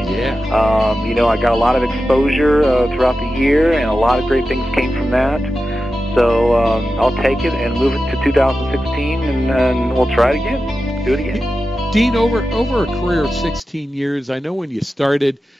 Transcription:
Already playing: G3 B3 D4 B4 D5
0.07 G1 E4
0.44 D4
0.80 E4
1.16 G1 F4
1.53 E1 E4
1.89 F1 A3 C4 F4 A4 C5
2.45 F1
2.63 F4
2.99 F1 E4
3.35 D4
3.72 F1 E4
4.09 F4
4.45 F1 E4
4.82 G1 G3 B3 D4 B4 D5
5.37 G1
5.56 F4
5.92 G1 E4
6.29 D4
6.66 E4
7.02 G1 F4
7.39 B1 E4
7.75 C2 C4 E4 A4 C5 E5
8.30 C2
8.49 G4
8.85 C2 E4
9.22 D4
9.58 C2 E4
9.96 F4
10.31 F1 E4
10.67 G1 B3 D4 B4 D5
11.22 G1
11.41 F4
11.78 G1 E4
12.15 D4
12.51 E4
12.87 G1 F4
13.23 E1 E4

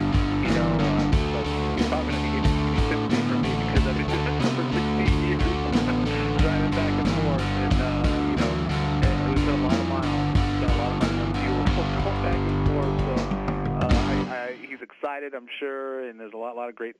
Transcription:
Already playing: G1 G2 D3
0.12 G1 G2 D3, kick, open hi-hat
0.45 G1 G2 E3, open hi-hat
0.50 snare
0.79 G2 D3, snare
0.98 snare
1.12 D2 D3 A3, kick, open hi-hat
1.44 D2 D3 A3, open hi-hat
1.77 D2 D3 B3, snare, open hi-hat
2.10 D3 A3, open hi-hat
2.44 D2 D3 A3, kick, open hi-hat
2.65 snare
2.76 A2 D3 A3, kick, open hi-hat
3.09 A2 D3 B3, snare, open hi-hat
3.42 A1 D3 A3, open hi-hat
3.75 D2 D3 A3, kick, open hi-hat
4.07 D2 D3 A3, open hi-hat
4.39 C3 D3 B3, open hi-hat
4.44 snare
4.72 D2 D3 A3, open hi-hat
5.06 D2 D3 A3, kick, open hi-hat
5.39 D2 D3 A3, kick, open hi-hat
5.71 A1 D3 B3, snare, open hi-hat
6.05 D3 A3, open hi-hat
6.38 G1 G2 D3, kick, open hi-hat
6.71 G1 G2 D3, open hi-hat
7.04 G1 G2 E3, snare, open hi-hat
7.38 G2 D3, open hi-hat
7.70 G1 G2 D3, kick, open hi-hat
8.04 D2 G2 D3, kick, open hi-hat
8.36 D2 G2 E3, snare, open hi-hat
8.69 D2 G2 D3, open hi-hat
9.02 G1 G2 D3, kick, open hi-hat
9.36 G1 G2 D3, kick, open hi-hat
9.68 F2 G2 E3, open hi-hat
9.72 snare
10.02 G1 G2 D3, open hi-hat
10.35 G1 G2 D3, kick, open hi-hat
10.68 G1 G2 D3, kick, open hi-hat
11.01 G1 G2 E3, snare, open hi-hat
11.34 G2 D3, open hi-hat
11.66 G1 G2 D3 G3, kick, crash
11.99 kick, crash
12.16 crash
12.32 kick, crash
12.49 crash
12.66 kick, crash
12.82 crash
12.99 kick, crash
13.16 snare
13.31 high tom
13.48 mid tom
13.65 mid tom
13.81 floor tom
13.89 G1 G2 D3 G3, kick, snare, crash

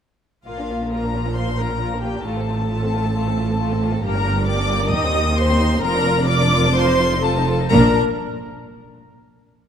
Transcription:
0.45 A#1 A#2 A#3 F4 F5
0.58 D4 A#4
0.70 A#3 F4
0.80 D4 A#4
0.92 A#3 F4 A#4 A#5
1.03 D4 A#4
1.15 A#3 F4
1.26 D4 A#4
1.36 A#3 F4 C5 C6
1.48 D4 A#4
1.59 A#3 F4 A#4 A#5
1.70 D4 A#4
1.81 A#3 F4
1.93 D4 A#4
2.03 A#3 F4 G4 G5
2.14 D4 A#4
2.25 A1 A2 A3 F4 A4 A5
2.37 C4 A4
2.48 A3 F4
2.59 C4 A4
2.70 A3 F4
2.82 C4 A4
2.92 A3 F4
3.03 C4 A4
3.15 A3 F4
3.26 C4 A4
3.38 A3 F4
3.49 C4 A4
3.59 A3 F4
3.71 C4 A4
3.82 A3 F4
3.91 C4 A4
4.03 G1 G2 A#3 G4 A#4 A#5
4.14 D4 A#4
4.25 A#3 G4
4.36 D4 A#4
4.47 A#3 G4 D5 D6
4.57 D4 A#4
4.69 A#3 G4
4.79 D4 A#4
4.92 D#2 D#4 G4 D#5 D#6
5.04 C4 D#4
5.14 D#4 G4
5.26 C4 D#4
5.37 D#4 G4 C5 C6
5.49 C4 D#4
5.61 D#4 G4
5.73 C4 D#4
5.82 F1 F2 F4 A#4 A#5
5.96 D4 D5
6.06 F4 A#4
6.18 D4 D5
6.28 F4 A#4 D5 D6
6.41 D4 D5
6.53 F4 A#4
6.64 D4 D5
6.74 F4 A4 C5 C6
6.87 D#4 C5
6.98 F4 A4
7.11 D#4 C5
7.22 F4 A4 A5
7.35 D#4 C5
7.46 F4 A4
7.59 D#4 C5
7.71 A#1 A#2 D4 A#4 A#5

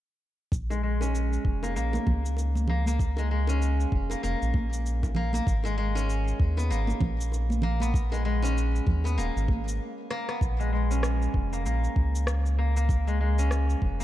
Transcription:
0.52 A#1, kick, cabasa
0.70 G#3, high bongo, cabasa
0.83 G#3
1.01 C#4, high bongo, cabasa
1.15 cabasa
1.33 cabasa
1.45 F1, kick
1.63 A#3, high bongo, cabasa
1.75 A#1 A#3, cabasa
1.93 high bongo, high conga, cabasa
2.07 C#2, kick, high conga, low conga
2.26 cabasa
2.37 high bongo, cabasa
2.55 high conga, cabasa
2.67 A#3, low conga
2.86 A#3, high conga, cabasa
2.99 kick, cabasa
3.17 G#3, high bongo, cabasa
3.31 G#3
3.47 C#4, high bongo, cabasa
3.62 cabasa
3.80 cabasa
3.92 F1, kick
4.10 A#3, high bongo, cabasa
4.23 F1 A#3, cabasa
4.42 A#1, cabasa
4.54 kick, high conga
4.73 cabasa
4.86 cabasa
5.03 kick, high bongo, cabasa
5.15 A#3, low conga
5.33 A#3, high bongo, high conga, cabasa
5.47 G#1, kick, cabasa
5.64 G#3, high bongo, cabasa
5.78 G#3
5.95 C#4, high bongo, cabasa
6.10 cabasa
6.28 cabasa
6.40 D#2, kick
6.57 B3, high bongo, cabasa
6.70 G#1 A#3, cabasa
6.87 high bongo, high conga, cabasa
7.00 A#1, kick, high conga, low conga
7.21 cabasa
7.32 high bongo, cabasa
7.50 high conga, cabasa
7.62 A#3, low conga
7.80 B3, high conga, cabasa
7.94 kick, cabasa
8.12 G#3, high bongo, cabasa
8.25 G#3
8.42 C#4, high bongo, cabasa
8.58 cabasa
8.76 cabasa
8.87 D#2, kick, low conga
9.04 B3, high bongo, cabasa
9.18 D#1 A#3, cabasa
9.36 G#1, cabasa
9.48 kick, high conga
9.68 cabasa
10.10 A#3, cross-stick
10.29 B3, cross-stick
10.41 A#1, kick, cabasa
10.60 G#3, cabasa
10.73 G#3
10.91 C#4, cabasa
11.03 cross-stick, cabasa
11.22 cabasa
11.34 F1, kick
11.53 A#3, cabasa
11.65 A#1 A#3, cabasa
11.84 cabasa
11.96 C#2, kick
12.15 cabasa
12.27 cross-stick, cabasa
12.46 cabasa
12.58 A#3
12.77 A#3, cabasa
12.89 kick, cabasa
13.07 G#3, cabasa
13.21 G#3
13.39 C#4, cabasa
13.51 cross-stick, cabasa
13.70 cabasa
13.82 F1, kick
14.00 A#3, cabasa

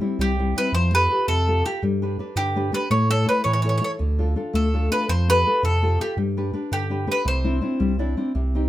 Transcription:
0.01 G3 C4 E4
0.19 C2 G3 G4
0.39 G3 C4 E4
0.56 G3 C4 E4 B4
0.72 F2 F3 C5
0.93 F4 G4 A4 B4
1.10 F4 G4 A4
1.28 F2 C3 A4
1.47 F4 G4 A4
1.65 F4 G4 A4
1.82 G2 G3
2.02 D4 G4 B4
2.19 D4 G4 B4
2.36 G2 D3 G4
2.56 D4 G4 B4
2.72 D4 G4 B4
2.90 A2 A3 C#5
3.10 E4 A4 C#5
3.26 E4 A4 B4 C#5
3.44 A2 E3 C#5
3.53 C#5
3.62 E4 A4 C#5
3.69 C#5
3.78 E4 A4 C#5
3.82 C#5
3.99 D2 D3
4.19 D4 F4 A4
4.36 D4 F4 A4
4.53 D2 A3 A4
4.74 D4 F4 A4
4.91 D4 F4 A4 B4
5.08 F2 F3 C5
5.28 F4 G4 A4 B4
5.47 F4 G4 A4
5.63 F2 C3 A4
5.83 F4 G4 A4
6.00 F4 G4 A4
6.17 G2 G3
6.37 D4 G4 B4
6.53 D4 G4 B4
6.72 G2 D3 G4
6.90 D4 G4 B4
7.07 D4 G4 B4
7.12 B4
7.25 C2 C3 C5
7.44 C4 D4 E4
7.61 C4 D4 E4
7.80 C2 G3
7.99 C4 D4 E4 D5
8.17 C4 D4 E4
8.35 C2 C3
8.55 C4 D#4 G4

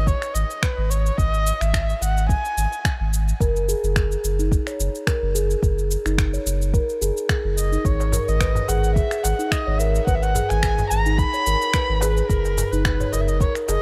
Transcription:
Already playing: G#1
0.07 C#5, kick, cabasa
0.22 finger snap, cabasa
0.34 G#1 D#5, cabasa
0.50 cabasa
0.62 B4, finger snap, kick, cabasa
0.78 G#1
0.90 C#5, cabasa
1.06 cabasa
1.17 G#1 D#5, kick, cabasa
1.34 cabasa
1.47 cabasa
1.60 G#1 E5, finger snap, cabasa
1.74 finger snap, kick, cabasa
1.90 cabasa
2.01 G#1 F#5, cabasa
2.17 cabasa
2.29 G#5, kick, cabasa
2.45 cabasa
2.57 G#1, cabasa
2.73 cabasa
2.85 finger snap, kick, cabasa
3.00 G#1
3.13 cabasa
3.28 cabasa
3.40 F#1 A#4, kick, cabasa
3.56 cabasa
3.68 G#4, cabasa
3.83 F#1, cabasa
3.96 finger snap, kick, cabasa
4.12 cabasa
4.24 F#1, cabasa
4.39 D#4, cabasa
4.52 kick, cabasa
4.67 C#5, finger snap, cabasa
4.79 F#1, cabasa
4.95 cabasa
5.07 A#4, finger snap, kick, cabasa
5.22 F#1
5.35 G#4, cabasa
5.51 cabasa
5.63 F#1 G#4, kick, cabasa
5.79 cabasa
5.91 cabasa
6.05 F#1 D#4, finger snap, cabasa
6.18 finger snap, kick, cabasa
6.33 C#5, cabasa
6.46 F#1, cabasa
6.62 cabasa
6.74 A#4, kick, cabasa
6.89 cabasa
7.01 F#1 G#4, cabasa
7.17 cabasa
7.29 finger snap, kick, cabasa
7.44 F#1
7.58 D#5, cabasa
7.72 D#4, cabasa
7.85 G#1 C#5, kick, cabasa
8.00 C#5, darbuka ka, cabasa
8.12 A#4, darbuka tek, darbuka dum, cabasa
8.28 G#1 D#5, cabasa
8.40 B4, finger snap, kick, cabasa
8.55 darbuka dum, cabasa
8.68 G#1 G#4 F#5, darbuka dum, cabasa
8.84 cabasa
8.96 G#4 E5, kick, cabasa
9.11 finger snap, darbuka ka, cabasa
9.23 G#1 F#5, darbuka tek, cabasa
9.39 D#4, cabasa
9.51 D#5, finger snap, kick, cabasa
9.67 G#1 C#5
9.78 A#4 E5, cabasa
9.95 cabasa
10.06 G#1 B4 F#5, kick, cabasa
10.15 E5
10.22 F#5, darbuka ka, cabasa
10.35 G#4, darbuka tek, darbuka dum, cabasa
10.49 G#1 G#5, finger snap, cabasa
10.63 finger snap, kick, cabasa
10.78 darbuka dum, cabasa
10.90 G#1 A#5, cabasa
11.06 D#4, cabasa
11.18 B5, kick, cabasa
11.34 C#5, cabasa
11.46 G#1 A#4, cabasa
11.61 darbuka tek, cabasa
11.74 B4, finger snap, kick, cabasa
11.89 G#1
12.01 G#4 B4, darbuka ka, darbuka tek, cabasa
12.17 darbuka tek, cabasa
12.29 F#1 A#4, kick, cabasa
12.45 darbuka ka, cabasa
12.58 darbuka tek, darbuka dum, cabasa
12.71 F#1 D#4 B4, cabasa
12.85 finger snap, kick, cabasa
13.00 C#5, darbuka dum, cabasa
13.12 F#1 A#4 D#5, darbuka dum, cabasa
13.20 E5
13.28 D#5, cabasa
13.41 A#4 C#5, kick, cabasa
13.55 finger snap, darbuka ka, cabasa
13.68 F#1 G#4 D#5, darbuka tek, cabasa

